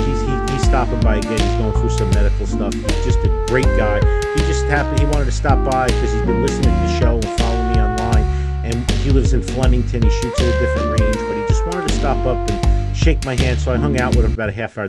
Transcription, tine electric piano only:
0.00 0.94 A3 medium
0.00 0.94 A#3 medium
0.00 0.95 D4 medium
0.00 0.96 F4 medium
0.99 1.28 A3 medium
0.99 1.29 A#3 medium
0.99 1.29 D4 medium
0.99 1.30 F4 medium
2.49 2.78 A3 medium
2.49 2.79 A#3 medium
2.49 2.79 D4 medium
2.49 2.80 F4 medium
3.61 3.90 G#3 medium
3.61 3.91 C4 medium
3.61 3.91 D#4 medium
3.61 3.92 G4 medium
5.49 5.78 G#3 medium
5.49 5.78 C4 medium
5.49 5.79 D#4 medium
5.49 5.80 F4 medium
6.24 6.60 F#3 medium
6.24 6.61 A#3 medium
6.24 6.63 C#4 medium
6.24 6.64 F4 medium
6.62 6.91 F#3 medium
6.62 6.91 A#3 medium
6.62 6.92 C#4 medium
6.62 6.92 F4 medium
8.88 9.10 A#3 soft
8.88 9.09 F#4 medium
9.11 9.26 C4 medium
9.11 9.25 G#4 medium
9.26 9.47 C#4 medium
9.26 9.47 A#4 medium
9.48 9.84 A#3 medium
9.48 9.83 F#4 medium
10.75 11.30 A3 medium
10.75 11.31 A#3 medium
10.75 11.31 D4 medium
10.75 11.32 F4 medium
11.87 12.16 A3 medium
11.87 12.16 A#3 medium
11.87 12.17 D4 medium
11.87 12.18 G4 medium
13.74 14.30 A3 medium
13.74 14.31 A#3 medium
13.74 14.31 D4 medium
13.74 14.32 F4 medium

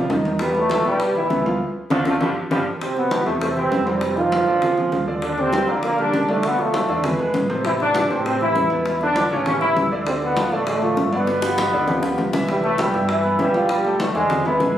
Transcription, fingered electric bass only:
0.09 0.79 E2 medium
0.85 1.27 B1 loud
1.30 1.59 D2 medium
1.91 2.02 D2 medium
2.06 2.17 D2 loud
2.21 2.32 G1 loud
2.51 2.62 G1 loud
3.27 3.69 E2 medium
3.72 4.42 F2 medium
4.47 4.89 A#1 medium
4.92 5.63 D#2 medium
5.68 6.11 A#1 loud
6.14 6.84 B1 medium
6.89 7.17 E2 loud
7.19 7.33 B1 medium
7.34 8.04 A1 medium
8.10 8.52 A2 medium
8.55 9.26 E2 medium
9.31 9.73 A1 loud
9.77 10.47 D2 medium
10.52 10.94 A1 loud
10.97 11.67 G1 medium
11.73 12.01 D2 medium
12.03 12.17 D2 medium
12.18 12.88 C2 medium
12.94 13.36 G2 loud
13.39 14.09 B1 medium
14.15 14.57 E2 medium
14.60 14.77 A1 medium

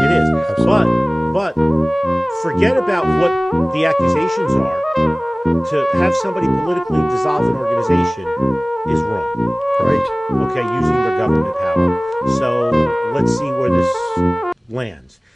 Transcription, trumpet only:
0.00 0.35 F5 loud
0.34 0.82 C#5 medium
0.84 1.09 C5 medium
1.07 1.31 A#4 medium
1.58 1.68 A#4 medium
1.71 1.77 C#5 medium
1.76 1.83 C5 medium
1.81 2.07 C#5 loud
2.05 2.32 C5 loud
2.31 2.79 A4 medium
2.77 3.01 F4 medium
3.01 3.53 F#4 loud
3.51 3.62 A#4 medium
3.60 3.67 C#5 soft
3.66 3.79 C5 medium
3.78 4.02 C#5 medium
4.01 4.17 C5 loud
4.16 4.38 A4 medium
4.37 4.48 A#4 medium
4.46 4.61 C5 medium
4.60 4.86 C#5 medium
4.84 4.94 D#5 loud
4.94 5.09 C5 loud
5.07 5.17 A#4 medium
5.16 5.35 A#4 medium
5.16 5.21 C5 medium
5.34 5.39 A4 medium
5.38 5.40 A#4 medium
5.44 5.54 A#4 medium
5.54 5.62 C#5 medium
5.60 5.72 C5 medium
5.70 5.97 C#5 loud
5.95 6.22 C5 loud
6.20 6.27 A4 medium
6.25 6.35 A#4 medium
6.33 6.68 A4 medium
6.67 6.84 F4 medium
6.85 6.93 A4 medium
6.92 7.40 F#4 loud
7.38 7.51 A#4 medium
7.55 7.64 C5 medium
7.62 7.78 C#5 loud
7.76 7.81 A#4 medium
7.76 7.83 C5 medium
7.82 8.10 A4 loud
7.82 7.86 A#4 medium
8.25 8.39 A#4 medium
8.38 8.53 C5 medium
8.51 8.78 A#4 medium
8.77 8.87 A4 medium
8.86 9.33 A#4 medium
9.36 9.49 A#4 medium
9.47 9.61 C5 medium
9.59 9.86 C#5 loud
9.84 10.09 C5 loud
10.08 10.35 A4 medium
10.33 10.59 F#4 medium
10.58 10.80 F4 medium
10.82 11.30 F#4 loud
11.29 11.43 A#4 medium
11.42 11.52 C5 medium
11.54 11.78 C#5 loud
11.76 11.90 C5 loud
11.88 12.15 A4 medium
12.13 12.24 A#4 medium
12.23 12.37 C5 medium
12.36 12.64 C#5 medium
12.62 12.72 D#5 medium
12.72 12.88 C5 loud
12.87 13.13 A#4 loud
13.12 13.24 A4 medium
13.23 13.38 A#4 medium
13.37 13.48 C5 medium
13.46 13.72 C#5 loud
13.70 13.93 C5 loud
13.94 14.00 A4 medium
13.99 14.10 A#4 medium
14.08 14.45 A4 medium
14.43 14.53 F4 loud

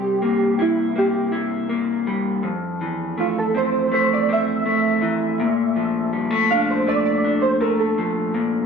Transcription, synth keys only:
0.00 0.62 G4 loud
0.62 0.99 E4 medium
0.98 1.32 G4 medium
3.20 3.38 F4 medium
3.39 3.57 A4 medium
3.57 3.93 C5 medium
3.94 4.12 C5 loud
4.13 4.29 D5 medium
4.33 6.12 E5 medium
6.51 6.70 F5 medium
6.71 6.89 C5 medium
6.88 7.04 D5 loud
7.05 7.44 D5 medium
7.42 7.62 C5 medium
7.61 7.81 A#4 medium
7.80 8.14 A4 medium

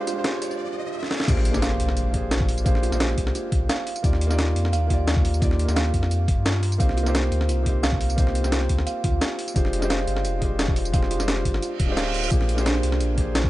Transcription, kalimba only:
0.07 0.23 F4 loud
0.25 0.40 G4 medium
1.28 1.44 F4 medium
1.62 1.72 F5 loud
2.31 2.41 F4 medium
2.66 2.81 F5 medium
2.83 2.99 F4 loud
3.00 3.16 G4 medium
3.35 3.51 F4 medium
3.70 3.79 F5 loud
4.38 4.48 F4 medium
4.73 4.88 F5 medium
4.90 5.06 F4 loud
5.07 5.23 G4 medium
5.42 5.58 F4 medium
5.76 5.86 F5 loud
6.45 6.55 F4 medium
6.80 6.95 F5 medium
6.97 7.13 F4 loud
7.14 7.30 G4 medium
7.49 7.65 F4 medium
7.83 7.93 F5 loud
8.52 8.62 F4 medium
8.87 9.02 F5 medium
9.04 9.20 F4 loud
9.21 9.37 G4 medium
9.56 9.72 F4 medium
9.90 10.00 F5 loud
10.59 10.69 F4 medium
10.94 11.09 F5 medium
11.11 11.26 F4 loud
11.28 11.44 G4 medium
11.62 11.79 F4 medium
11.97 12.07 F5 loud
12.31 12.48 F4 medium
12.66 12.82 D4 loud
13.35 13.45 F4 medium

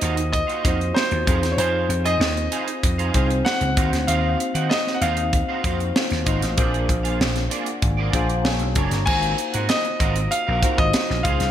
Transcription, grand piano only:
0.00 0.28 D#5 medium
0.32 0.97 D#5 medium
0.94 1.52 C5 medium
1.52 1.59 C#5 medium
1.58 2.02 C5 medium
2.05 3.26 D#5 medium
3.45 4.10 F#5 medium
4.07 4.72 F5 medium
4.70 4.95 D#5 medium
4.94 5.02 F#5 medium
5.01 8.41 F5 medium
9.06 9.71 G#5 loud
9.69 10.28 D#5 medium
10.31 10.80 F5 medium
10.78 11.26 D#5 medium
11.23 11.51 F5 medium

